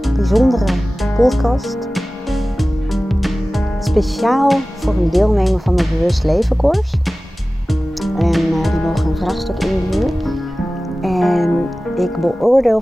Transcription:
0.04 A#1 C#3, closed hi-hat
0.35 F3, closed hi-hat
0.56 G#1
0.67 C#3, snare, closed hi-hat
0.99 G#1 G#3, closed hi-hat
1.30 A#1 C#3, closed hi-hat
1.64 A#3, closed hi-hat
1.95 snare, closed hi-hat
2.27 E1 C#4, open hi-hat
2.58 F1 D#3, kick, closed hi-hat
2.89 G3, closed hi-hat
3.11 D#1, kick
3.23 D#3, snare, closed hi-hat
3.54 D#1 G#3, kick, closed hi-hat
3.87 F1 D#3, kick, closed hi-hat
4.18 A#3, closed hi-hat
4.50 snare, closed hi-hat
4.82 A1 D#4, closed hi-hat
5.15 A#1, closed hi-hat
5.46 closed hi-hat
5.66 G#1, kick
5.78 snare, closed hi-hat
6.09 G#1, kick, closed hi-hat
6.42 A#1, closed hi-hat
6.74 kick, closed hi-hat
6.94 kick
7.06 snare, closed hi-hat
7.37 E1, closed hi-hat
7.69 D#3, kick, closed hi-hat
8.00 G3, closed hi-hat
8.21 kick
8.33 D#3, snare, closed hi-hat
8.64 G#3, kick, closed hi-hat
8.97 D#3, kick, closed hi-hat
9.28 A#3, closed hi-hat
9.61 snare, closed hi-hat
9.92 D#4, closed hi-hat
10.25 C#3
10.59 F3
10.88 C#3
11.22 G#3
11.51 C#3
11.85 A#3

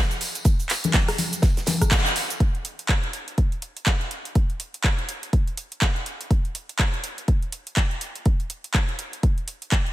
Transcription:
0.11 closed hi-hat, tambourine, cabasa
0.21 closed hi-hat, open hi-hat, tambourine
0.35 closed hi-hat, tambourine, cabasa
0.45 kick, closed hi-hat, tambourine, cabasa
0.60 closed hi-hat, tambourine, cabasa
0.69 clap, closed hi-hat, open hi-hat, tambourine
0.84 closed hi-hat, tambourine, high conga, cabasa
0.94 kick, snare, clap, closed hi-hat, tambourine, cabasa
1.08 cross-stick, open hi-hat, tambourine, cabasa
1.18 closed hi-hat, open hi-hat, tambourine, high conga
1.32 closed hi-hat, tambourine, cabasa
1.42 kick, snare, closed hi-hat, tambourine, cabasa
1.57 snare, closed hi-hat, tambourine, cabasa
1.66 snare, closed hi-hat, open hi-hat, tambourine, high conga
1.81 kick, cross-stick, closed hi-hat, tambourine, cabasa
1.91 kick, clap, closed hi-hat, tambourine, cabasa
2.06 closed hi-hat, tambourine, cabasa
2.16 open hi-hat, tambourine
2.30 closed hi-hat, tambourine, cabasa
2.40 kick, closed hi-hat
2.55 closed hi-hat
2.65 closed hi-hat
2.79 closed hi-hat
2.89 kick, clap, closed hi-hat
3.04 closed hi-hat
3.13 closed hi-hat
3.28 closed hi-hat
3.38 kick, closed hi-hat
3.52 closed hi-hat
3.62 closed hi-hat
3.77 closed hi-hat
3.86 kick, clap, closed hi-hat
4.01 closed hi-hat
4.11 closed hi-hat
4.25 closed hi-hat
4.35 kick, closed hi-hat
4.50 closed hi-hat
4.60 closed hi-hat
4.74 closed hi-hat
4.84 kick, clap, closed hi-hat
4.99 closed hi-hat
5.09 closed hi-hat
5.23 closed hi-hat
5.33 kick, closed hi-hat
5.47 closed hi-hat
5.57 closed hi-hat
5.72 closed hi-hat
5.82 kick, clap, closed hi-hat
5.96 closed hi-hat
6.06 closed hi-hat
6.21 closed hi-hat
6.31 kick, closed hi-hat
6.45 closed hi-hat
6.55 closed hi-hat
6.69 closed hi-hat
6.79 kick, clap, closed hi-hat
6.94 closed hi-hat
7.04 closed hi-hat
7.18 closed hi-hat
7.28 kick, closed hi-hat
7.42 closed hi-hat
7.52 closed hi-hat
7.67 closed hi-hat
7.77 kick, clap, closed hi-hat
7.91 closed hi-hat
8.01 closed hi-hat
8.15 closed hi-hat
8.25 kick, closed hi-hat
8.40 closed hi-hat
8.50 closed hi-hat
8.64 closed hi-hat
8.74 kick, clap, closed hi-hat
8.89 closed hi-hat
8.99 closed hi-hat
9.13 closed hi-hat
9.23 kick, closed hi-hat
9.38 closed hi-hat
9.48 closed hi-hat
9.62 closed hi-hat
9.72 kick, clap, closed hi-hat
9.86 closed hi-hat

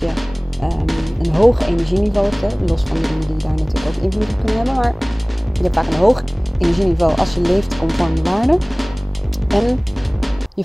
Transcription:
Already playing: F1
0.08 snare
0.17 snare, closed hi-hat
0.35 closed hi-hat
0.53 closed hi-hat
0.62 kick
0.71 closed hi-hat
0.80 kick
0.89 snare, open hi-hat
0.98 snare
1.07 closed hi-hat
1.16 kick
1.25 F1, closed hi-hat
1.34 snare
1.43 kick, closed hi-hat
1.52 kick
1.61 snare, closed hi-hat
1.79 snare, closed hi-hat
1.88 closed hi-hat
1.96 kick, closed hi-hat
2.06 closed hi-hat
2.14 F1, snare, closed hi-hat
2.24 snare
2.32 G#1, snare, closed hi-hat
2.50 closed hi-hat
2.60 kick
2.68 G1, kick, closed hi-hat
2.78 closed hi-hat
2.86 snare, closed hi-hat
2.96 snare
3.04 snare, closed hi-hat
3.22 closed hi-hat
3.40 closed hi-hat
3.50 kick
3.58 closed hi-hat
3.68 kick
3.76 snare, open hi-hat
3.85 snare
3.94 closed hi-hat
4.03 kick
4.12 G1, closed hi-hat
4.21 snare
4.30 kick, closed hi-hat
4.39 kick
4.48 snare, closed hi-hat
4.66 snare, closed hi-hat
4.75 closed hi-hat
4.84 A1, kick, closed hi-hat
5.02 snare, closed hi-hat
5.11 snare
5.20 closed hi-hat
5.29 snare
5.38 closed hi-hat
5.47 G1, kick
5.56 F1, kick, closed hi-hat
5.65 closed hi-hat
5.74 snare, closed hi-hat
5.83 snare
5.92 snare, closed hi-hat
6.10 closed hi-hat
6.28 closed hi-hat
6.37 kick
6.46 closed hi-hat
6.55 kick
6.64 snare, open hi-hat
6.73 snare
6.82 closed hi-hat
6.91 kick
6.99 F1, closed hi-hat
7.09 snare
7.18 snare, open hi-hat
7.27 snare
7.36 closed hi-hat
7.45 snare, open hi-hat
7.54 snare
7.63 closed hi-hat
7.71 snare, closed hi-hat
7.89 G1, snare, closed hi-hat
7.94 snare, closed hi-hat
7.99 C2, snare, closed hi-hat
8.17 closed hi-hat
8.25 snare, open hi-hat
8.35 snare
8.43 G1, kick, closed hi-hat
8.53 closed hi-hat
8.61 snare, closed hi-hat
8.71 snare
8.79 snare, closed hi-hat
8.97 closed hi-hat
9.15 closed hi-hat
9.24 kick
9.33 closed hi-hat
9.42 kick
9.51 snare, open hi-hat
9.60 snare
9.69 closed hi-hat
9.78 kick
9.87 G1, closed hi-hat
9.96 snare
10.05 kick, closed hi-hat
10.14 kick
10.23 snare, closed hi-hat
10.41 snare, closed hi-hat

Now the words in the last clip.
je um, een hoog energieniveau hebt, hè? los van de dingen die daar natuurlijk ook invloed op kunnen hebben. Maar Je hebt vaak een hoog energieniveau als je leeft conform je waarden. En je